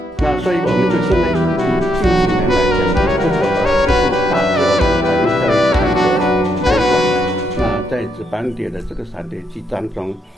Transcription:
0.19 0.46 B1 medium
0.19 1.13 F#3 medium
0.19 1.12 D4 medium
0.19 0.41 F#4 medium
0.19 kick medium
0.41 0.67 F#4 medium
0.41 snare soft
0.65 1.14 B1 loud
0.65 0.91 B4 loud
0.65 snare soft
0.89 1.13 A#4 loud
0.89 snare soft
1.02 snare soft
1.11 1.60 E2 loud
1.11 2.05 G3 medium
1.11 2.04 E4 medium
1.11 1.36 B4 loud
1.11 kick medium
1.34 1.46 G4 medium
1.34 snare soft
1.47 1.57 G4 medium
1.58 1.84 B1 loud
1.58 1.80 F#4 medium
1.58 snare soft
1.81 2.04 G4 medium
1.81 snare soft
1.93 snare soft
2.03 2.51 B1 loud
2.03 2.98 F#3 loud
2.03 3.00 D4 medium
2.03 2.27 F#4 loud
2.03 kick medium
2.27 2.38 F#4 medium
2.27 snare soft
2.49 2.98 F#2 loud
2.49 2.73 B4 loud
2.49 snare soft
2.71 2.94 A#4 loud
2.71 snare soft
2.86 snare soft
2.95 3.44 C#2 medium
2.95 3.91 G3 medium
2.95 3.72 E4 medium
2.95 3.09 G4 loud
2.95 3.08 B4 loud
2.95 kick medium
3.07 3.18 A#4 medium
3.07 3.18 C#5 loud
3.07 snare soft
3.18 3.27 F#4 medium
3.18 3.26 A#4 medium
3.18 snare soft
3.24 3.32 G4 medium
3.24 3.32 B4 medium
3.30 3.43 F#4 medium
3.30 3.43 A#4 medium
3.30 snare soft
3.41 3.92 G2 medium
3.41 3.66 G4 medium
3.41 3.67 B4 loud
3.41 snare soft
3.54 snare soft
3.65 3.87 A#4 medium
3.65 3.86 C#5 loud
3.65 snare soft
3.78 snare soft
3.87 4.37 B1 medium
3.87 4.82 F#3 medium
3.87 4.84 D4 medium
3.87 4.11 F#4 loud
3.87 4.10 B4 loud
3.87 kick medium
4.11 4.35 G4 medium
4.11 4.35 B4 loud
4.11 snare soft
4.33 4.83 F#2 medium
4.33 4.58 B4 medium
4.33 4.58 E5 loud
4.33 snare soft
4.57 4.84 B4 loud
4.57 4.81 D5 loud
4.57 snare soft
4.71 snare soft
4.79 5.29 E2 loud
4.79 5.74 G3 loud
4.79 5.74 E4 loud
4.79 5.02 G4 medium
4.79 5.02 B4 loud
4.79 kick loud
5.03 5.29 G4 medium
5.03 5.27 B4 loud
5.03 snare soft
5.25 5.76 C2 loud
5.25 5.50 B4 medium
5.25 5.50 E5 loud
5.25 snare soft
5.49 5.75 B4 loud
5.49 5.75 D5 loud
5.64 snare soft
5.73 6.22 B1 medium
5.73 6.62 F#3 loud
5.73 5.83 D4 loud
5.73 6.62 D4 medium
5.73 5.80 F#4 loud
5.73 kick loud
5.79 5.86 E4 loud
5.79 5.85 G4 medium
5.84 5.95 D4 medium
5.84 5.94 F#4 loud
5.95 6.23 D4 medium
5.95 6.20 F#4 loud
5.95 snare soft
6.18 6.68 F#2 medium
6.18 6.44 F#4 medium
6.18 6.42 B4 loud
6.18 snare soft
6.44 snare soft
6.56 snare soft
6.63 7.14 B1 loud
6.63 6.76 F#4 loud
6.63 6.72 B4 loud
6.63 kick medium
6.67 7.39 F#3 medium
6.67 7.39 D4 medium
6.67 6.79 C#5 loud
6.75 6.81 A#4 medium
6.75 7.34 B4 loud
6.79 7.35 F#4 loud
6.79 snare soft
6.91 snare soft
7.04 snare soft
7.12 7.37 F#2 medium
7.12 snare soft
7.26 snare soft
7.37 snare soft
7.50 snare soft
7.57 7.79 B1 medium
7.57 7.80 F#3 medium
7.57 7.79 B3 medium
7.57 7.79 D4 medium
7.57 7.79 D5 medium
7.57 kick medium

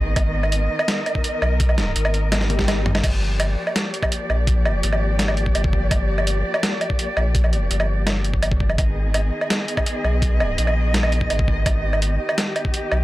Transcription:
0.00 0.15 G#1 loud
0.00 3.00 D#3 medium
0.00 3.00 B3 medium
0.00 0.14 G#4 medium
0.00 3.00 D#5 medium
0.16 0.69 G#1 loud
0.16 3.01 A#4 medium
0.16 kick loud
0.16 closed hi-hat medium
0.16 low woodblock medium
0.43 low woodblock medium
0.52 closed hi-hat medium
0.79 low woodblock medium
0.88 snare loud
0.88 closed hi-hat medium
1.06 closed hi-hat soft
1.06 low woodblock medium
1.15 kick medium
1.24 closed hi-hat medium
1.42 1.94 B1 loud
1.42 low woodblock medium
1.60 kick loud
1.60 closed hi-hat medium
1.69 low woodblock medium
1.78 snare medium
1.78 closed hi-hat soft
1.96 3.02 G#1 loud
1.96 closed hi-hat medium
2.05 low woodblock medium
2.14 closed hi-hat soft
2.32 snare loud
2.32 closed hi-hat medium
2.32 high tom medium
2.32 swell medium
2.32 low woodblock medium
2.41 snare medium
2.50 closed hi-hat soft
2.50 high tom medium
2.59 kick medium
2.59 snare medium
2.68 snare medium
2.68 closed hi-hat medium
2.68 low woodblock medium
2.86 mid tom loud
2.95 snare medium
2.95 low woodblock medium
3.04 3.56 G1 loud
3.04 8.74 F3 medium
3.04 8.75 A#3 medium
3.04 8.75 G4 medium
3.04 8.75 D5 medium
3.04 kick loud
3.04 closed hi-hat medium
3.04 crash medium
3.04 low woodblock medium
3.40 closed hi-hat medium
3.40 low woodblock medium
3.67 low woodblock medium
3.76 snare loud
3.76 closed hi-hat medium
3.94 closed hi-hat soft
4.03 kick medium
4.03 low woodblock medium
4.12 closed hi-hat medium
4.29 4.82 A#1 loud
4.29 low woodblock medium
4.47 kick loud
4.47 closed hi-hat medium
4.65 low woodblock medium
4.83 5.54 G#1 medium
4.83 closed hi-hat medium
4.93 low woodblock medium
5.19 snare loud
5.19 closed hi-hat medium
5.28 low woodblock medium
5.37 closed hi-hat soft
5.46 kick medium
5.55 5.90 G1 loud
5.55 closed hi-hat medium
5.55 low woodblock medium
5.64 kick loud
5.73 kick medium
5.91 6.44 G1 loud
5.91 kick loud
5.91 closed hi-hat medium
5.91 low woodblock medium
6.18 low woodblock medium
6.27 closed hi-hat medium
6.54 low woodblock medium
6.63 snare loud
6.63 closed hi-hat medium
6.81 closed hi-hat soft
6.81 low woodblock medium
6.90 kick medium
6.99 closed hi-hat medium
7.17 7.69 A#1 loud
7.17 low woodblock medium
7.35 kick loud
7.35 closed hi-hat medium
7.44 low woodblock medium
7.53 closed hi-hat soft
7.71 8.77 G1 loud
7.71 closed hi-hat medium
7.80 low woodblock medium
8.07 snare loud
8.07 closed hi-hat medium
8.07 low woodblock soft
8.25 closed hi-hat soft
8.34 kick medium
8.43 closed hi-hat medium
8.43 low woodblock medium
8.52 kick loud
8.60 kick medium
8.70 low woodblock medium
8.78 9.31 G#1 loud
8.78 13.04 D#3 medium
8.78 13.04 B3 medium
8.78 11.63 G#4 medium
8.78 13.04 D#5 medium
8.78 kick loud
8.78 closed hi-hat medium
8.78 low woodblock soft
9.14 closed hi-hat medium
9.14 low woodblock medium
9.41 low woodblock medium
9.50 snare loud
9.50 closed hi-hat medium
9.68 closed hi-hat soft
9.77 kick medium
9.77 low woodblock medium
9.86 closed hi-hat medium
10.04 10.57 B1 loud
10.04 low woodblock medium
10.22 kick loud
10.22 closed hi-hat medium
10.40 low woodblock medium
10.58 11.29 A#1 loud
10.58 closed hi-hat medium
10.67 low woodblock medium
10.94 snare loud
10.94 closed hi-hat medium
11.03 low woodblock medium
11.12 closed hi-hat soft
11.21 kick medium
11.30 11.64 G#1 loud
11.30 closed hi-hat medium
11.30 low woodblock medium
11.39 kick loud
11.48 kick medium
11.66 12.18 G#1 loud
11.66 13.04 G4 medium
11.66 kick loud
11.66 closed hi-hat medium
11.66 low woodblock medium
11.93 low woodblock medium
12.02 closed hi-hat medium
12.29 low woodblock medium
12.38 snare loud
12.38 closed hi-hat medium
12.56 closed hi-hat soft
12.56 low woodblock medium
12.65 kick medium
12.74 closed hi-hat medium
12.92 13.04 B1 loud
12.92 low woodblock medium

